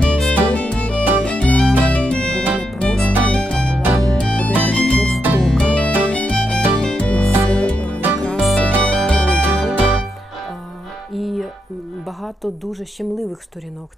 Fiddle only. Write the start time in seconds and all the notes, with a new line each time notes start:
0.02 D5
0.20 C5
0.36 B4
0.55 A4
0.73 A4
0.91 D5
1.26 E5
1.42 F#5
1.59 G5
1.76 E5
1.95 D5
2.12 C5
2.81 D5
2.99 E5
3.16 F#5
3.34 G5
3.51 G5
4.21 G5
4.39 A5
4.55 B5
4.73 C6
4.90 C6
5.59 D5
5.77 E5
6.13 F#5
6.30 G5
6.48 G5
6.64 D5
6.84 C5
7.01 B4
8.39 D5
8.57 E5
8.73 F#5
8.92 G5
9.09 G5
9.27 G5
9.79 G5